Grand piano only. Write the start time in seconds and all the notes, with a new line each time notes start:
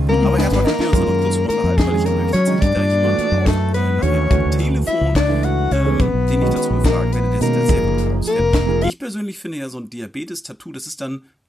Already playing: D#3 G#3 C#4 F4
0.37 G#5
0.64 D#5
0.92 D#3 G#3 C#4 F4
1.90 D#3 G#3 C#4 G#4
2.47 D#3 G#3 C#4 D#4
3.02 E3 A3 D4 F#4
4.02 E3 A3 D4 F#4
4.30 E3 A3 D4 F#4
5.28 E3 A3 D4 E4
5.85 E3 A3 D4 G#4
6.41 D#3 G#3 C#4 F#4
7.40 D#3 G#3 C#4 D#4
7.68 F3 A#3 D#4 G#4
8.66 F3 A#3 D#4 G#4